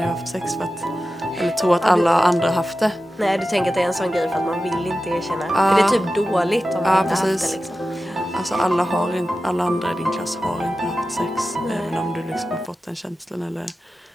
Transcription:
\new Staff \with { instrumentName = "Upright piano" } { \time 3/4 \key a \minor \tempo 4 = 156 << { gis''4 gis''8 a''8 b''4 | a''8 e''8 d''4 c''8 e''8 | e''2~ e''8 f''8 | g''8 b''8 a''8 f''8 g''8 a''8 |
b''8 a''8 b''8 c'''8 d'''8 b''8 | c'''8 a''8 g''4 e''8 g''8 | g''2~ g''8 r8 | a''8 b''8 d'''8 c'''8 a''4 |
c'''4 d'''8 b''8 c'''4 | b''8 g''8 a''8 c'''8 b''8 c'''8 | b''4 gis''4 fis''8 dis''8 | } \\ { b,,4 <e d' gis'>4 <e d' gis'>4 | c,4 <e e' a'>4 <e e' a'>4 | c,4 <e e' a'>4 <e e' a'>4 | c,4 <e e' g'>4 <e e' g'>4 |
d,4 <f d' g'>4 <f d' g'>4 | e,4 <e c' g'>4 <e c' g'>4 | e,4 <e c' g'>4 <e c' g'>4 | f,4 <a c' f'>4 <a c' f'>4 |
f,4 <a c' f'>4 <a c' f'>4 | d,4 <a b f'>4 <a b f'>4 | dis,4 <a b fis'>4 <a b fis'>4 | } >> }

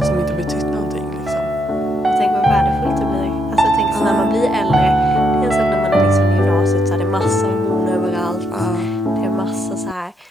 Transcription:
\new Staff \with { instrumentName = "Grand piano" } { \time 6/8 \key d \major \tempo 4. = 49 << { d''4. e''4 fis''8 | g''4. a''4. | fis''4 e''8 d''4. | a'2~ a'8 r8 | } \\ { d,8 <a d' fis'>4. <a d' fis'>4 | d,8 <a cis' e'>4. <a cis' e'>4 | d,8 <a d' fis'>4 g,8 <b d' g'>4 | a,8 <a d' fis'>4 a,8 <a cis' e'>4 | } >> }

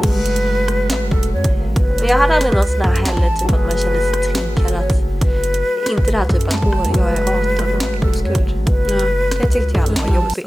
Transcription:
<<
  \new Staff \with { instrumentName = "Flute" } { \time 4/4 \key fis \minor \tempo 4 = 139 b'2~ b'8 a'8 cis''8 r8 | b'2~ b'8 a'8 a''4 | b'2~ b'8 a'8 cis''8 r8 | b'2~ b'8 a'8 a''4 |
b'2~ b'8 a'8 cis''8 r8 | b'2~ b'8 a'8 a''4 | }
  \new Staff \with { instrumentName = "Grand piano" } { \clef bass \time 4/4 \key fis \minor <fis gis a>1~ | <fis gis a>1 | <fis a gis'>1~ | <fis a gis'>2. <fis gis a>4 |
<fis gis a>1~ | <fis gis a>1 | }
  \new Staff \with { instrumentName = "808-style bass" } { \clef bass \time 4/4 \key fis \minor fis,,2 a,,16 fis,,16 e,,8 fis,16 fis,,8 a,,16 | fis,,4.~ fis,,16 cis,8. fis,8 a,,16 a,,8. | fis,,2 gis,,8 fis,,8 gis,,16 fis,,8. | fis,,4 r8. fis,,8 cis,16 fis,8. fis,,8 fis,16 |
fis,,2 a,,16 fis,,16 e,,8 fis,16 fis,,8 a,,16 | fis,,4.~ fis,,16 cis,8. fis,8 a,,16 a,,8. | }
  \new DrumStaff \with { instrumentName = "Drums" } \drummode { \time 4/4 <cymc hh bd>8 hh16 hh16 r8 <hh ss>8 <hc hh sn>8 bd16 hh16 r16 <hh bd>8. | <hh bd>8 hh16 hh16 r8 <hh ss sn>16 bd16 hh8 bd16 hh16 <hc hh sn>16 bd8 hh16 | <hh bd>8 hh16 hh16 r8 <hh ss>8 <hc hh sn>8 bd16 hh16 r16 <hh bd>8. | <hh bd>8 hh16 hh16 r8 <hh ss sn>16 bd16 hh8 bd16 hh16 <hc hh sn>16 bd16 ss16 hh16 |
<hh bd>8 hh16 hh16 r8 <hh ss>8 <hc hh sn>8 bd16 hh16 r16 <hh bd>8. | <hh bd>8 hh16 hh16 r8 <hh ss sn>16 bd16 hh8 bd16 hh16 <hc hh sn>16 bd8 hh16 | }
>>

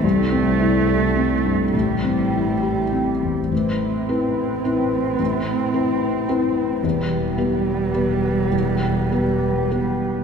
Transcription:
<<
  \new Staff \with { instrumentName = "Analog synth pad" } { \time 3/4 \key a \minor \tempo 4 = 106 <c' e' a'>2. | <c' e' g'>2. | <c' e' b'>2.~ | <c' e' b'>2. |
<b g' b'>2.~ | <b g' b'>2. | }
  \new Staff \with { instrumentName = "Felt piano" } { \time 3/4 \key a \minor c,8 c'8 e'8 a'8 c'8 g,8 | a,,8 c'8 e'8 g'8 c'8 e,8 | a,,4 <c' e' b'>4 <c' e' b'>4 | a,,4 <c' e' b'>4 <c' e' b'>4 |
e,4 <b g' b'>4 <b g' b'>4 | e,4 <b g' b'>4 <b g' b'>4 | }
  \new Staff \with { instrumentName = "Cello" } { \clef bass \time 3/4 \key a \minor a2. | g2~ g8 r8 | c'2.~ | c'2. |
g2.~ | g2~ g8 r8 | }
  \new Staff \with { instrumentName = "Double bass" } { \clef bass \time 3/4 \key a \minor c,2. | a,,2. | a,,2.~ | a,,2. |
e,,2.~ | e,,2. | }
>>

